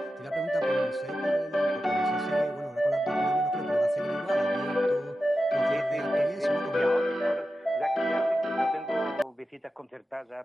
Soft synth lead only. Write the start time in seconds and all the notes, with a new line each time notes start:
0.31 E5
0.47 D5
0.61 C5
1.23 D5
1.53 D5
1.84 F#5
2.31 D5
2.76 D5
2.92 E5
3.06 F#5
3.68 D5
4.28 D5
4.76 B4
5.21 D5
5.37 E5
5.51 E5
6.12 D5
6.43 D5
6.74 B4
7.20 D5
7.65 E5
7.82 G5
7.96 E5
8.58 G5
8.88 E5
9.18 D5